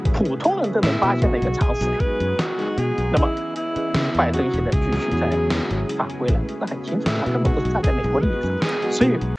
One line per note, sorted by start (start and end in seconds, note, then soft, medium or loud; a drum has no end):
0.00 1.19 C#3 medium
0.05 0.18 A1 loud
0.05 0.59 A3 medium
0.05 4.30 B3 medium
0.05 0.59 C#4 medium
0.05 0.60 E4 medium
0.05 3.14 G#4 loud
0.05 0.60 G#4 medium
0.05 0.60 B4 medium
0.05 kick loud
0.05 closed hi-hat loud
0.25 closed hi-hat soft
0.44 closed hi-hat medium
0.64 1.17 A3 medium
0.64 1.18 C#4 medium
0.64 1.18 E4 medium
0.64 1.18 G#4 medium
0.64 1.18 B4 medium
0.64 closed hi-hat soft
0.83 0.96 A2 medium
0.83 1.23 E4 medium
0.83 snare loud
0.83 closed hi-hat medium
1.03 1.27 B2 medium
1.03 closed hi-hat soft
1.22 3.15 F#3 medium
1.22 1.45 G#3 medium
1.22 1.45 B3 medium
1.22 1.45 D#4 medium
1.22 1.63 F#4 loud
1.22 1.45 F#4 medium
1.22 1.45 G#4 medium
1.22 kick loud
1.22 closed hi-hat medium
1.42 1.54 B1 medium
1.42 closed hi-hat soft
1.61 2.02 G#4 loud
1.61 muted fingered electric bass stroke soft
1.61 kick loud
1.61 closed hi-hat loud
1.81 1.93 B1 loud
1.81 2.54 G#3 medium
1.81 2.54 B3 medium
1.81 2.55 D#4 medium
1.81 2.55 F#4 medium
1.81 2.55 G#4 loud
1.81 closed hi-hat soft
2.00 2.41 B4 loud
2.00 kick medium
2.00 closed hi-hat soft
2.20 2.32 F#2 medium
2.20 closed hi-hat soft
2.39 2.80 F#4 loud
2.39 snare loud
2.39 closed hi-hat loud
2.58 3.12 G#3 medium
2.58 3.12 B3 medium
2.58 3.13 D#4 medium
2.58 3.13 F#4 medium
2.58 3.13 G#4 loud
2.58 closed hi-hat soft
2.78 2.90 B2 medium
2.78 3.17 G#4 loud
2.78 closed hi-hat medium
2.98 3.10 B1 medium
2.98 closed hi-hat soft
3.17 3.71 E3 medium
3.17 3.71 B3 medium
3.17 3.71 C#4 medium
3.17 3.53 E4 loud
3.17 3.72 G#4 medium
3.17 3.72 D#5 medium
3.17 kick loud
3.17 closed hi-hat loud
3.37 closed hi-hat soft
3.56 4.30 E4 loud
3.56 closed hi-hat medium
3.76 4.29 E3 medium
3.76 4.29 B3 medium
3.76 4.30 C#4 medium
3.76 4.30 G#4 medium
3.76 4.30 D#5 medium
3.76 muted fingered electric bass stroke soft
3.76 closed hi-hat soft
3.94 4.07 C#3 medium
3.94 snare loud
3.94 closed hi-hat medium
4.15 4.39 E2 medium
4.15 closed hi-hat soft
4.33 7.42 C#3 medium
4.33 4.56 F#3 medium
4.33 6.27 G#3 medium
4.33 4.56 B3 medium
4.33 4.57 C#4 medium
4.33 4.57 E4 medium
4.33 6.26 F#4 medium
4.33 4.75 F#4 medium
4.33 4.57 G#4 loud
4.33 closed hi-hat medium
4.54 4.66 E1 medium
4.54 closed hi-hat soft
4.72 4.98 C#2 medium
4.72 5.90 G#4 medium
4.72 kick loud
4.72 closed hi-hat loud
4.92 5.08 F#3 medium
4.92 5.08 B3 medium
4.92 5.08 C#4 medium
4.92 5.08 E4 medium
4.92 5.08 G#4 loud
4.92 snare soft
4.92 closed hi-hat soft
5.11 5.59 E2 medium
5.11 5.27 F#3 medium
5.11 5.27 B3 medium
5.11 5.27 C#4 medium
5.11 5.27 E4 medium
5.11 5.28 G#4 loud
5.11 closed hi-hat soft
5.31 5.66 F#3 loud
5.31 5.66 B3 medium
5.31 5.66 C#4 medium
5.31 5.66 E4 loud
5.31 5.66 G#4 loud
5.31 closed hi-hat soft
5.50 snare loud
5.50 closed hi-hat medium
5.70 5.83 G#1 medium
5.70 6.24 F#3 medium
5.70 6.24 B3 medium
5.70 6.24 C#4 medium
5.70 6.24 E4 medium
5.70 6.25 G#4 medium
5.70 closed hi-hat soft
5.89 closed hi-hat medium
6.10 closed hi-hat soft
6.27 6.41 A1 loud
6.27 6.82 A3 medium
6.27 7.44 B3 medium
6.27 6.82 C#4 medium
6.27 6.83 E4 medium
6.27 9.36 G#4 loud
6.27 6.83 G#4 medium
6.27 6.83 B4 medium
6.27 kick loud
6.27 closed hi-hat medium
6.49 closed hi-hat soft
6.67 closed hi-hat medium
6.87 7.41 A3 medium
6.87 7.41 C#4 medium
6.87 7.41 E4 medium
6.87 7.41 G#4 medium
6.87 7.41 B4 medium
6.87 closed hi-hat soft
7.06 7.19 A2 medium
7.06 7.43 E4 medium
7.06 snare loud
7.06 closed hi-hat medium
7.26 7.51 B2 medium
7.26 closed hi-hat soft
7.45 9.36 F#3 medium
7.45 7.68 G#3 medium
7.45 7.68 B3 medium
7.45 9.36 B3 medium
7.45 7.68 D#4 medium
7.45 7.82 F#4 medium
7.45 7.68 F#4 medium
7.45 7.69 G#4 loud
7.45 kick loud
7.45 closed hi-hat medium
7.65 7.77 B1 medium
7.65 closed hi-hat soft
7.83 8.23 G#4 loud
7.83 kick loud
7.83 closed hi-hat medium
8.04 8.16 B1 loud
8.04 8.77 G#3 medium
8.04 8.77 B3 medium
8.04 8.78 D#4 medium
8.04 8.78 F#4 medium
8.04 8.78 G#4 loud
8.04 closed hi-hat soft
8.22 8.63 B4 loud
8.22 kick medium
8.22 closed hi-hat soft
8.43 8.55 F#2 medium
8.43 closed hi-hat soft
8.62 9.01 G#4 loud
8.62 snare loud
8.62 closed hi-hat medium
8.82 9.35 G#3 medium
8.82 9.36 B3 medium
8.82 9.36 D#4 medium
8.82 9.36 F#4 medium
8.82 9.36 G#4 loud
8.82 closed hi-hat soft
9.01 9.14 B2 medium
9.01 closed hi-hat medium
9.21 9.33 B1 loud
9.21 closed hi-hat soft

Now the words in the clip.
普通人都能发现的一个常识了，那么，拜登现在继续在返回来，那很清楚，他根本不是站在美国利益上。所以，